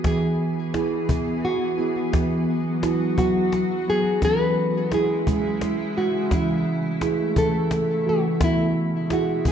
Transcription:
0.04 E3 B3 G#4, cajon bass, cajon slap
0.22 cajon slap
0.74 E4 G#4, cajon slap
1.08 B3, cajon bass
1.27 cajon slap
1.45 F#4
1.78 B3 E4, cajon slap
1.96 cajon slap
2.12 E3 F#3 B3 F#4, cajon bass, cajon slap
2.31 cajon slap
2.83 E4 F#4, cajon slap
3.18 F#3 B3 F#4, cajon bass
3.35 cajon slap
3.52 cajon slap
3.88 F#3 F#4 G#4, cajon slap
4.04 cajon slap
4.22 C#3 E3 G#3 C#4 E4 B4, cajon bass, cajon slap
4.40 cajon slap
4.92 E4 G#4, cajon slap
5.27 G#3 C#4, cajon bass
5.45 cajon slap
5.61 cajon slap
5.97 G#3 F#4, cajon slap
6.14 cajon slap
6.31 E3 A3 C#4 E4, cajon bass, cajon slap
6.49 cajon slap
7.01 E4 G#4, cajon slap
7.36 E3 C#4 A4, cajon bass
7.71 cajon slap
7.88 cajon slap
8.06 E3 F#4
8.40 B2 E3 G#3 B3 E4, cajon bass, cajon slap
8.44 E4
8.57 cajon slap
9.10 E4 F#4 G#4, cajon slap
9.45 B3 G#4, cajon bass

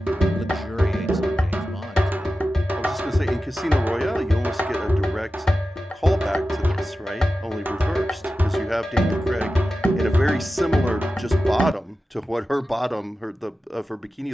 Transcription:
0.07 cowbell, djembe tone
0.13 djembe tone
0.20 bombo rim, bombo low, cowbell, djembe tone, djembe bass, low conga
0.35 djembe tone, high conga
0.49 bombo rim, cowbell, djembe slap, djembe tone
0.78 bombo rim, bombo low, cowbell, djembe slap, djembe tone, djembe bass
0.93 bombo rim, cowbell, high conga
1.09 high conga, djembe tone, low conga
1.23 bombo rim, cowbell, djembe tone
1.38 bombo rim, bombo low, djembe slap, djembe bass
1.53 cowbell, djembe slap, high conga
1.68 djembe slap, djembe tone, high conga
1.82 bombo rim, cowbell
1.96 bombo rim, bombo low, cowbell, djembe slap, djembe bass
2.12 djembe slap
2.25 cowbell, djembe slap, djembe tone
2.40 bombo rim, djembe slap, djembe tone
2.55 bombo rim, bombo low, cowbell, djembe bass
2.69 cowbell, djembe slap
2.84 bombo rim, djembe slap
2.99 cowbell, djembe slap
3.13 bombo rim, bombo low, djembe tone, djembe bass
3.27 bombo rim, cowbell, djembe slap, djembe tone
3.57 cowbell, djembe slap
3.71 bombo rim, bombo low, cowbell, djembe slap, djembe bass
3.87 djembe slap
4.01 cowbell, djembe slap, djembe tone
4.15 bombo rim, djembe slap, djembe tone
4.30 bombo rim, bombo low, cowbell, djembe bass
4.45 cowbell, djembe slap
4.59 bombo rim, djembe slap
4.74 cowbell, djembe slap
4.88 bombo rim, bombo low, djembe tone, djembe bass
5.03 bombo rim, cowbell, djembe slap, djembe tone
5.34 djembe slap
5.47 bombo rim, bombo low, cowbell, djembe slap, djembe bass
5.76 cowbell, djembe slap, djembe tone
5.90 bombo rim, djembe slap
6.04 bombo low, cowbell, djembe tone, djembe bass
6.21 cowbell, djembe slap
6.34 bombo rim, djembe slap, djembe tone
6.50 cowbell, djembe tone
6.63 bombo rim, bombo low, djembe slap, djembe tone, djembe bass
6.78 bombo rim, cowbell, djembe slap, djembe tone
7.07 cowbell
7.21 bombo rim, bombo low, cowbell, djembe slap, djembe bass
7.37 bombo rim
7.51 bombo rim, cowbell, djembe tone
7.65 bombo rim, djembe slap
7.80 bombo low, cowbell, djembe slap, djembe bass
7.95 cowbell, djembe tone
8.09 bombo rim, djembe slap
8.24 djembe slap
8.39 bombo rim, bombo low, djembe slap, djembe tone, djembe bass
8.53 bombo rim, cowbell, djembe slap, djembe tone
8.83 cowbell
8.97 bombo rim, bombo low, cowbell, djembe slap, high conga, djembe bass, low conga
9.12 djembe tone, high conga
9.26 cowbell, djembe slap, djembe tone, high conga, djembe bass
9.41 bombo rim, djembe slap, high conga
9.55 bombo low, cowbell, djembe slap, djembe bass
9.71 cowbell
9.84 bombo rim, djembe slap, high conga, djembe tone, low conga
10.00 cowbell, djembe bass
10.13 bombo rim, bombo low, djembe slap, djembe tone, high conga, djembe bass
10.28 bombo rim, cowbell, djembe slap, high conga
10.58 cowbell, djembe tone
10.72 bombo rim, bombo low, cowbell, djembe slap, high conga, djembe bass, low conga
10.87 djembe slap, high conga
11.01 cowbell, djembe slap, djembe tone, high conga
11.16 bombo rim, djembe slap, high conga
11.31 bombo rim, bombo low, cowbell, djembe tone, djembe bass
11.45 cowbell, djembe bass
11.60 bombo rim, djembe slap, high conga, low conga

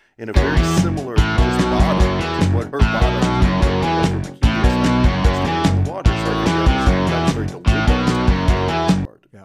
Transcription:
0.36 F#1 F#2 F#4 A#4 C#5, kick, closed hi-hat
0.56 E2 E3, kick, closed hi-hat
0.76 F#1 F#2, snare, closed hi-hat
0.97 snare, closed hi-hat
1.17 A1 A2, kick, closed hi-hat
1.37 B1 B2 F#4 A#4 E5, kick, closed hi-hat
1.59 snare, closed hi-hat
1.70 snare
1.79 F#1 F#2, kick, closed hi-hat
1.99 F#1 F#2 F#4 A#4 C#5, kick, closed hi-hat
2.19 E2 E3, closed hi-hat
2.39 F#1 F#2, snare, closed hi-hat
2.61 closed hi-hat
2.80 A1 A2, kick, closed hi-hat
3.01 B1 B2 F#4 A#4 E5, kick, closed hi-hat
3.22 snare, closed hi-hat
3.33 snare
3.40 F#1 F#2, kick, closed hi-hat
3.60 F#1 F#2 F#4 A#4 C#5, kick, closed hi-hat
3.82 E2 E3, closed hi-hat
4.02 F#1 F#2, snare, closed hi-hat
4.24 snare, closed hi-hat
4.43 A1 A2, kick, closed hi-hat
4.63 B1 B2 F#4 A#4 C#5, kick, closed hi-hat
4.84 snare, closed hi-hat
5.04 F#1 F#2, kick, closed hi-hat
5.24 F#1 F#2 F#4 A#4 C#5, kick, closed hi-hat
5.44 E2 E3, closed hi-hat
5.64 F#1 F#2, snare, closed hi-hat
5.85 closed hi-hat
6.06 A1 A2, kick, closed hi-hat
6.25 F#4 A#4 C#5, closed hi-hat
6.46 E2 E3, snare, closed hi-hat
6.66 C2 C3, kick, closed hi-hat
6.86 F#1 F#2 F#4 A#4 C#5, kick, closed hi-hat
7.06 E2 E3, closed hi-hat
7.27 F#1 F#2, snare, closed hi-hat
7.48 closed hi-hat
7.67 A1 A2, kick, closed hi-hat
7.87 B1 B2 F#4 A#4 C#5, kick, closed hi-hat
8.07 snare, closed hi-hat
8.27 F#1 F#2, kick, closed hi-hat
8.47 F#1 F#2 F#4 A#4 C#5, kick, closed hi-hat
8.68 E2 E3, closed hi-hat
8.88 F#1 F#2, snare, closed hi-hat

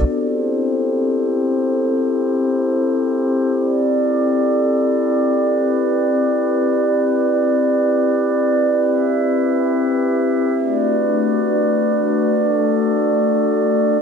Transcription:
0.05 C4 E4 G4 A4 C5
3.55 A4 D5
5.30 B4
7.05 C4 D5
8.81 E5
10.56 A3 D4 F#4 B4 D5
12.31 A4

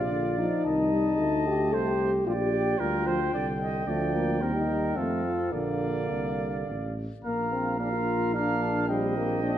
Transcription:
Already playing: A#1 C3 F4 D5 F5
0.12 D3
0.38 F3 D#4
0.65 C2 D#3 D#5 A5
0.92 G3
1.19 D2 A3
1.47 G4
1.73 C2 A4 C5
1.87 G4
2.26 A#1 F4 D5 G5
2.41 G4
2.79 D2 G3 F4 A#4
3.06 F3 C5
3.33 C2 D3 D5
3.61 D#5
3.87 D2 F3 A3 D5
4.15 A#3
4.41 D#2 G3 C4 A#4
4.55 D#4
4.96 F2 A3 C4 A4 F5
5.25 F3
5.52 A#1 D3 A#3 D5 F5
6.11 C2
6.68 A1
7.24 A#1 A#3 F5 A#5
7.52 C4
7.80 A#3 D4 F5 A#5
7.92 F4
8.34 A#3 D4 F5 A#5
8.62 A5
8.89 G3 C4 D#5 G5
9.17 A#3
9.43 D4

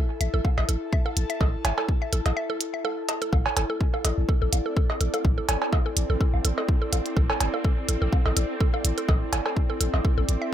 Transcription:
Already playing: E4 A4 E5
0.21 A1 E5, closed hi-hat
0.34 A1 A4
0.42 A5, kick, low woodblock
0.58 A1 E5, cowbell
0.69 A1 A4, closed hi-hat
0.93 E5, kick
1.06 A4, low woodblock
1.17 A1, closed hi-hat
1.30 E5, closed hi-hat
1.41 A1 A4, kick, cowbell
1.65 G1 E5, closed hi-hat, cowbell, low woodblock
1.78 A4, cowbell
1.89 kick
2.02 E5
2.13 A1 A4, closed hi-hat
2.26 A1, closed hi-hat, cowbell, low woodblock
2.37 E5
2.50 A4
2.61 closed hi-hat
2.74 E5
2.85 A4, low woodblock
3.09 A5, closed hi-hat, cowbell
3.22 A4, closed hi-hat
3.32 A1 C4 A4, kick, low woodblock
3.46 cowbell
3.57 G1 A4 D5, closed hi-hat, cowbell
3.70 A4
3.81 kick
3.94 A4, low woodblock
4.05 A1 A4, closed hi-hat, cowbell
4.18 A1
4.29 A4, kick
4.42 A1 A4
4.53 A1, closed hi-hat, low woodblock
4.66 A4
4.77 A4, kick
4.90 cowbell
5.01 A1 A4, closed hi-hat
5.14 A4, closed hi-hat, low woodblock
5.25 A1, kick
5.38 A4
5.49 G1 A4, closed hi-hat, cowbell
5.62 cowbell
5.73 A4, kick, cowbell, low woodblock
5.86 A4
5.97 A1, closed hi-hat
6.10 A1 A4
6.21 A4, kick
6.34 A1, low woodblock
6.45 A1 A4, closed hi-hat
6.58 A4, cowbell
6.69 kick
6.82 A4
6.93 A1 A4, closed hi-hat, low woodblock
7.06 closed hi-hat
7.17 A1 A4, kick
7.30 A4, cowbell
7.41 G1, closed hi-hat, cowbell
7.54 A4, low woodblock
7.65 A4, kick
7.89 A1 A4, closed hi-hat
8.02 A1 A4
8.13 kick, low woodblock
8.26 A1 A4, cowbell
8.37 A1 A4, closed hi-hat
8.61 A4, kick
8.74 A4, low woodblock
8.85 A1, closed hi-hat
8.98 A4, closed hi-hat
9.09 A1 A4, kick, cowbell
9.33 G1 A4, closed hi-hat, cowbell, low woodblock
9.46 A4, cowbell
9.57 kick
9.70 A4
9.80 A1 A4, closed hi-hat
9.94 A1, cowbell, low woodblock
10.05 A4, kick
10.18 A1 A4
10.29 A1, closed hi-hat
10.42 E5

